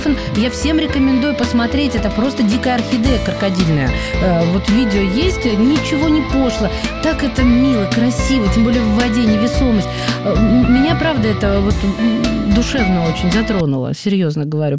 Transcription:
Already playing: E3 G#3 D4 E4 G#4 C5 D5 E5 B5
0.08 F#2 E4, kick
0.35 E2 B4, snare
0.49 floor tom
0.62 D2 D4, floor tom
0.88 E2 E3 G#3 D4 E4 B4 D5, floor tom
1.16 D4
1.40 E2 G#3 D4 E4, snare
1.45 E4 B4
1.70 E2 B4, floor tom
1.95 E2 E3 G#3 E5, kick, snare
2.00 D4 E4
2.04 B4
2.11 snare
2.24 F#2 E4 B4, snare
2.38 snare
2.51 E2 B4 D5 E5, snare
2.65 snare
2.78 G#1 D4, snare
2.91 snare
3.03 A1 A2 E3 A3 A4 C5 E5 C6, kick, floor tom, crash, tambourine
3.08 C4 E4 A4 D5
3.33 E4 E5
3.59 A1 C4, snare, tambourine
3.86 A1 E4 C5, kick, floor tom, tambourine
4.13 A1 A3 C4 E4, kick, floor tom, tambourine
4.18 A4
4.39 B1 E4 A4, tambourine
4.44 A3 C4
4.54 floor tom
4.68 A1 E4 B4, snare, tambourine
4.94 G1 C4 A4, floor tom, tambourine
5.20 A1 A2 E3 A3 F#5, kick, floor tom, tambourine
5.25 C4 E4 A4
5.48 E4 D5
5.75 A1 C4 C5, snare, tambourine
6.02 A1 E4, kick, floor tom, tambourine
6.29 A1 A3 C4 E4 E5, kick, floor tom, tambourine
6.35 A4
6.56 B1 E4 A4, tambourine
6.60 A3 C4
6.70 floor tom
6.84 A1 E4 E5, snare, tambourine
7.11 A1 C4, floor tom, tambourine
7.29 D5
7.36 B1 B2 F#3 F#4 D5 D6, kick, floor tom, tambourine
7.40 B3 D4 F#4
7.44 B4
7.66 F#4
7.92 B1 D4, snare, tambourine
8.18 B1 F#4 C5, kick, floor tom, tambourine
8.45 B1 B3 D4 F#4 D5, kick, floor tom, tambourine
8.50 B4
8.72 C2 F#4 B4, tambourine
8.76 B3 D4
8.86 floor tom
8.99 B1 F#4 B4, snare, tambourine
9.26 A1 D4 D5, floor tom, tambourine
9.52 B1 B2 F#3 E5, kick, floor tom, tambourine
9.56 B3 D4 F#4
9.61 B4
9.81 F#4
10.08 B1 D4, snare, tambourine
10.35 B1 F#4 E5, kick, floor tom, tambourine
10.60 B1 B3 D4, kick, high tom
10.64 F#4 B4 F#5
10.76 high tom
10.88 C2 D4 F#4 B4, mid tom
10.93 B3
11.03 mid tom
11.16 B1 F#4 E5, mid tom
11.30 mid tom
11.43 G1 D4, floor tom
11.57 floor tom
11.68 A1 A2 E3 A3 C5 A5 E6, kick, floor tom, crash, tambourine
11.74 C4 E4 C5
11.97 E4 D5
12.24 A1 C4 A4 E5, snare, tambourine
12.51 A1 E4, kick, floor tom, tambourine
12.77 A1 A3 C4 F#5, kick, floor tom, tambourine
12.81 E4 C5
13.03 B1 C4 E4 C5, tambourine
13.09 A3
13.19 floor tom
13.32 A1 E4 E5, snare, tambourine

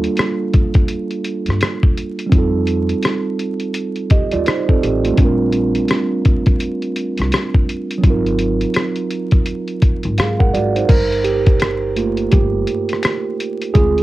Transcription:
Already playing: G3 A#3 D4 F4 A4
0.04 closed hi-hat
0.17 cross-stick, closed hi-hat
0.54 kick, closed hi-hat
0.74 kick, closed hi-hat
0.88 closed hi-hat
1.11 closed hi-hat
1.24 closed hi-hat
1.46 G2, closed hi-hat
1.50 cross-stick
1.61 cross-stick, closed hi-hat
1.83 kick
1.98 closed hi-hat
2.19 closed hi-hat
2.26 G3 C4
2.32 F2 D#4 F4, kick, closed hi-hat
2.38 A4
2.67 closed hi-hat
2.89 closed hi-hat
3.02 cross-stick, closed hi-hat
3.39 closed hi-hat
3.60 closed hi-hat
3.74 closed hi-hat
3.96 closed hi-hat
4.10 G4 D#5, kick, closed hi-hat
4.31 D#2 F4 D5, closed hi-hat
4.46 D#4 C5, cross-stick, closed hi-hat
4.69 C4 A4, kick
4.83 A1 G4, closed hi-hat
5.04 A3 F4, closed hi-hat
5.13 G3 C4
5.17 A#1 D4, kick, closed hi-hat
5.22 F4 A#4
5.52 closed hi-hat
5.75 closed hi-hat
5.88 cross-stick, closed hi-hat
6.25 kick, closed hi-hat
6.46 kick, closed hi-hat
6.60 closed hi-hat
6.82 closed hi-hat
6.96 closed hi-hat
7.18 C2, closed hi-hat
7.22 cross-stick
7.32 cross-stick, closed hi-hat
7.55 kick
7.69 closed hi-hat
7.91 closed hi-hat
7.98 F#3 C4
8.04 G#1 D#4 F4, kick, closed hi-hat
8.10 A#4
8.27 closed hi-hat
8.39 closed hi-hat
8.61 closed hi-hat
8.74 cross-stick, closed hi-hat
8.96 closed hi-hat
9.11 closed hi-hat
9.31 kick, closed hi-hat
9.46 closed hi-hat
9.68 closed hi-hat
9.82 kick, closed hi-hat
10.03 G#1, closed hi-hat
10.18 G#2 G#4 F5, cross-stick, closed hi-hat
10.39 A#4 F#5, kick
10.54 G#1 F#4 D5, closed hi-hat
10.76 D#4 C5, closed hi-hat
10.89 G1 A#4, kick, closed hi-hat, crash
11.12 closed hi-hat
11.24 G4, closed hi-hat
11.46 kick, closed hi-hat
11.59 finger snap, cross-stick, closed hi-hat
11.96 A3 A#3 F4, closed hi-hat
12.17 closed hi-hat
12.31 G1 G4, kick, closed hi-hat
12.67 closed hi-hat
12.89 closed hi-hat
12.93 cross-stick
13.03 finger snap, cross-stick, closed hi-hat
13.40 closed hi-hat
13.61 closed hi-hat
13.74 D2 G#3 C4 F4 G#4, kick, closed hi-hat
13.98 closed hi-hat

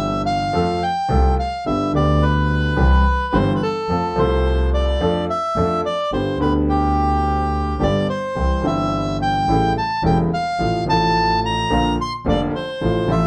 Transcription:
Already playing: G1 G2 E3 G3 C4 G4 E5
0.26 F5
0.53 F2 F3 A3 C4 A4
0.83 G5
1.09 C2 C3 F3 A3 C4 A4
1.39 F5
1.66 G1 G2 D3 G3 B3 G4 E5
1.92 D2 D3 G3 B3 D5
1.96 G4
2.22 B4
2.76 C2 C3 E3 G3 C4 G4
3.32 G1 G2 E3 G3 C4 G4 C5
3.55 B4
3.62 A4
3.89 F2 F3 A3 C4 A4
4.16 C2 C3 F3 A3 C4 C5
4.20 A4
4.74 D5
5.00 F2 F3 A3 D4 A4
5.30 E5
5.56 F2 F3 A3 D4 A4
5.86 D5
6.12 G1 G2 D3 G3 B3 G4 C5
6.40 D2 D3 G3 B3 G4 B4
6.69 G4
7.79 G1 G2 D3 G3 B3 G4 D5
8.09 C5
8.35 C2 C3 E3 G3 C4 G4
8.62 G1 G2 E3 G3 C4 G4
8.66 E5
9.22 G5
9.47 A1 A2 C#3 G3 A3 E4
9.78 A5
10.03 E1 E2 C#3 G3 A3 E4 G5
10.34 F5
10.59 A1 A2 C3 F3 A3 F4
10.86 A1 A2 C3 F3 A3 A5
10.90 F4
11.46 A#5
11.70 A#1 A#2 D3 F3 A#3 F4
12.01 C6
12.26 F1 F2 D3 F3 A#3 F4 D5
12.55 C5
12.81 A1 A2 C3 F3 A3 F4
13.07 A1 A2 C3 F3 A3
13.11 F4 E5

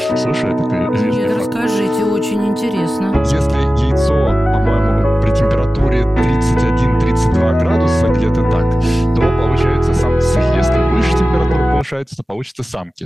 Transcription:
Already playing: C#4 F#4 G#4 A4 D#5
0.09 B2 F#3 B3 D#4 A4
0.47 B3 D#4 A4
0.69 D#5
0.86 B3 D#4 A4 B4
1.23 B3 D#4 A4
1.62 B3 D#4 A4
1.99 B3 D#4 A4
2.37 B3 D#4 A4
2.75 B3 D#4 A4
3.13 C#2 G#2 C#4 E4 G#4
3.52 C#4 E4 G#4
3.89 C#4 E4 F#4 C#5
4.27 G#1 C#4 E4 F#4 E5
4.46 F#5
4.60 F#5
4.64 C#4 E4 B4 E5
5.03 C#4 E4 G#4 C#5
5.23 C#5
5.40 C#4 E4 G#4
5.79 G#1 C#4 E4 F#4
6.16 A1 B3 E4 A4
6.55 B3 E4 B4
6.92 B3 E4 A4
7.30 E2 B3 E4 F#4 C#5
7.53 D#5
7.68 B3 E4 A4 C#5
8.07 A1 B3 E4 A4 B4
8.28 B4
8.44 B3 E4 A4
8.83 B3 E4 A4
9.21 E1 B2 E3 B3 E4 F#4 G#4
9.58 E4 F#4 G#4
9.96 E4 F#4 B4
10.35 B1 E4 F#4 B4 D#5
10.55 E5
10.72 E4 F#4 G#4
11.11 E4 F#4 G#4
11.49 E4 F#4 B4 F#5

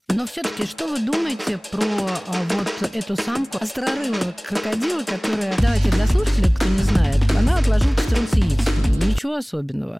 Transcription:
0.10 kick, closed hi-hat
0.19 closed hi-hat
0.27 closed hi-hat
0.44 snare, closed hi-hat
0.61 kick, closed hi-hat
0.70 closed hi-hat
0.78 closed hi-hat
0.87 closed hi-hat
0.96 closed hi-hat
1.13 snare, closed hi-hat
1.30 closed hi-hat
1.39 snare
1.47 kick, closed hi-hat
1.64 closed hi-hat
1.73 closed hi-hat
1.81 snare, closed hi-hat
1.90 snare
1.98 kick, closed hi-hat
2.07 snare, closed hi-hat
2.15 closed hi-hat
2.25 closed hi-hat
2.32 snare, closed hi-hat
2.49 snare, closed hi-hat
2.59 kick, closed hi-hat
2.66 snare, closed hi-hat
2.84 kick, closed hi-hat
2.93 closed hi-hat
3.01 closed hi-hat
3.18 snare, closed hi-hat
3.35 kick, closed hi-hat
3.44 closed hi-hat
3.53 closed hi-hat
3.62 closed hi-hat
3.69 closed hi-hat
3.87 snare, closed hi-hat
4.04 closed hi-hat
4.13 snare
4.21 kick, closed hi-hat
4.38 closed hi-hat
4.48 closed hi-hat
4.55 snare, closed hi-hat
4.64 snare
4.72 kick, closed hi-hat
4.81 snare, closed hi-hat
4.90 closed hi-hat
4.99 closed hi-hat
5.07 snare, closed hi-hat
5.24 snare, closed hi-hat
5.33 kick, closed hi-hat
5.41 closed hi-hat
5.51 snare
5.58 G1, kick, closed hi-hat, crash
5.67 snare, closed hi-hat
5.75 closed hi-hat
5.84 snare
5.92 snare, closed hi-hat
6.09 kick, snare, closed hi-hat
6.19 closed hi-hat
6.27 snare, closed hi-hat
6.35 closed hi-hat
6.44 kick, closed hi-hat
6.61 snare, closed hi-hat
6.78 G1, closed hi-hat
6.87 snare
6.95 G1, kick, closed hi-hat
7.04 snare
7.12 G1, closed hi-hat
7.21 snare, closed hi-hat
7.30 snare, closed hi-hat
7.38 snare
7.47 kick, closed hi-hat, open hi-hat
7.55 snare, closed hi-hat
7.64 closed hi-hat
7.73 closed hi-hat
7.81 kick, snare, closed hi-hat
7.97 snare, closed hi-hat
8.07 kick, closed hi-hat
8.14 snare, closed hi-hat
8.33 G1, kick, closed hi-hat
8.41 snare, closed hi-hat
8.50 closed hi-hat
8.59 snare
8.66 snare, closed hi-hat
8.84 kick, snare, closed hi-hat
8.93 closed hi-hat
9.01 snare, closed hi-hat
9.10 closed hi-hat

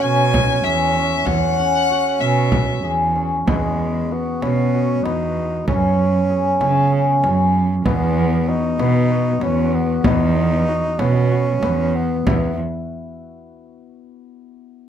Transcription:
Already playing: C#4 F#4 G#4
0.02 B2 C#4 G#5
0.34 frame drum
0.64 E2 G#4 E5
0.96 C#4, frame drum
1.25 E2 C#4 F#5, frame drum
1.58 C#4, frame drum
1.90 F#4, frame drum
2.21 B2 C#4 E5
2.52 frame drum
2.84 E2 G#4
3.16 C#4, frame drum
3.47 E2 G#3 B3, frame drum
4.11 B3 F#4
4.42 B2 B3 C#4, frame drum
4.75 F#4
5.04 E2 B3 D#4, frame drum
5.37 frame drum
5.67 F#2 C#4, frame drum
6.30 G#4
6.61 C#3 C#4, frame drum
6.92 G#4
7.23 F#2 C#4, frame drum
7.55 frame drum
7.86 E2 B3, frame drum
8.48 D#4 F#4
8.80 B2 B3, frame drum
9.11 F#4
9.41 E2 B3 C#4, frame drum
9.73 B3, frame drum
10.04 E2 B3 D#4, frame drum
10.36 frame drum
10.68 F#4
10.99 B2 B3 C#4, frame drum
11.31 F#4
11.63 E2 B3, frame drum
11.96 B3
12.27 E2 B3 E4, frame drum

